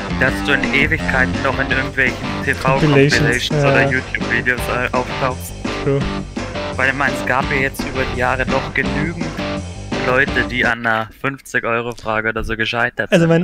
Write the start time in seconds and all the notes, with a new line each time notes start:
0.10 F1 F2, kick
0.27 G1 G2, kick, open hi-hat
0.62 A#1 A#2, snare, open hi-hat
0.80 G1 G2, kick
0.99 F1 F2, open hi-hat
1.33 G2, snare, open hi-hat
1.38 G1
1.51 F1 F2, kick
1.69 G1 G2 D3 G3, kick, open hi-hat
1.92 G1
2.07 G1, snare, open hi-hat
2.16 snare
2.24 F1 G2 D3 G3
2.43 F2, open hi-hat
2.52 snare
2.61 G1
2.76 G1 G2 D3 G3, snare, open hi-hat
3.11 G1 G2 D3 G3, kick, open hi-hat
3.32 G1
3.50 G1, snare, open hi-hat
3.67 F1 G2 D3 G3
3.86 F2, open hi-hat
3.95 snare
4.05 G1
4.21 G1 G2 D3 G3, snare, open hi-hat
4.57 G1 G2 D3 G3, kick, open hi-hat
4.79 G1
4.94 G1, snare, open hi-hat
5.09 G2 D3 G3
5.14 F1
5.30 F2, open hi-hat
5.48 G1
5.65 G1 G2 D3 G3, snare, open hi-hat
6.00 G1 G2 D3 G3, kick, open hi-hat
6.20 G1
6.37 G1, snare, open hi-hat
6.55 F1 G2 D3 G3
6.72 F2, open hi-hat
6.81 snare
6.91 G1
7.07 G1 G2 D3 G3, snare, open hi-hat
7.40 G1 G2 D3 G3, kick, open hi-hat
7.60 G1
7.79 G1, snare, open hi-hat
7.95 F1 G2 D3 G3
8.14 F2, open hi-hat
8.32 G1
8.48 G1 G2 D3 G3, snare, open hi-hat
8.83 G1 G2 D3 G3, kick, open hi-hat
9.04 G1
9.21 G1, snare, open hi-hat
9.30 snare
9.39 F1 G2 D3 G3
9.57 F2, open hi-hat
9.75 G1
9.92 G1 G2 D3 G3, snare, open hi-hat
10.27 G1 G2 D3 G3, kick, open hi-hat
10.47 G1
10.63 G1, snare, open hi-hat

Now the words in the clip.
dass du in Ewigkeiten noch in irgendwelchen Compilations, TV-Compilations ja, oder ja. YouTube-Videos äh, auftauchst. True. Weil ich meine, es gab ja jetzt über die Jahre doch genügend Leute, die an einer 50-Euro-Frage oder so gescheitert Also sind.